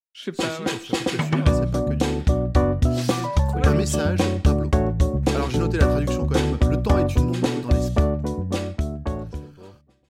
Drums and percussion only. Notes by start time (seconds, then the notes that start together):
0.39 snare
0.66 snare
0.93 snare
1.06 snare
1.19 mid tom
1.33 mid tom
1.46 kick, closed hi-hat
1.74 closed hi-hat
2.00 snare, closed hi-hat
2.27 kick, closed hi-hat
2.54 kick, closed hi-hat
2.82 kick, closed hi-hat
2.96 snare
3.08 snare, closed hi-hat
3.36 kick, closed hi-hat
3.64 kick, closed hi-hat
3.91 closed hi-hat
4.18 snare, closed hi-hat
4.45 kick, closed hi-hat
4.72 kick, closed hi-hat
5.00 kick, closed hi-hat
5.26 snare, closed hi-hat
5.41 snare
5.54 closed hi-hat
5.80 kick, closed hi-hat
6.07 closed hi-hat
6.34 snare, closed hi-hat
6.62 kick, closed hi-hat
6.89 kick, closed hi-hat
7.17 kick, closed hi-hat
7.32 snare
7.44 snare, closed hi-hat
7.71 kick, open hi-hat
7.98 kick, closed hi-hat
8.26 closed hi-hat
8.52 snare, closed hi-hat
8.79 kick, closed hi-hat
9.07 kick, closed hi-hat
9.34 kick, closed hi-hat
9.62 snare
9.89 snare
10.03 snare